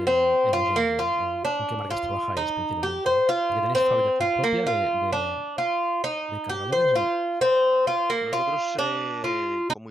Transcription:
cuban tres
0.07 C4
0.53 F4
0.76 A#3
0.99 F4
1.45 D4
1.90 F4
2.37 D#4
2.83 G4
3.06 C5
3.29 F4
3.75 C4
4.21 F4
4.44 A#3
4.67 F4
5.13 D4
5.58 F4
6.04 D#4
6.49 G4
6.72 C5
6.95 F4
7.41 C4
7.87 F4
8.10 A#3
8.33 F4
8.79 D4
9.24 F4
9.70 D#4

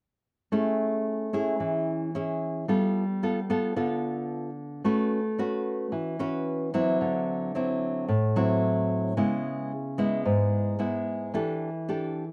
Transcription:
nylon-string guitar
0.52 A3 C#4 E4 G#4
1.33 C#4 E4 G#4
1.60 E3
2.15 C#4 E4 G#4
2.68 G3 B3 F4 A4
3.23 B3 F4 A4
3.50 B3 F4 A4
3.76 D3 B3 F4 A4
4.84 A3 C#4 F#4 B4
5.38 C#4 F#4 B4
5.92 E3
6.19 C#4 F#4 B4
6.74 F#3 C4 E4
7.01 D3
7.55 F#3 C4 E4
8.08 A2
8.36 F#3 C4 E4
9.17 C#3 G#3 B3 E4
9.98 G#3 B3 E4
10.25 G#2
10.79 G#3 B3 E4
11.34 E3 D4 G4 A4
11.89 D4 G4 A4

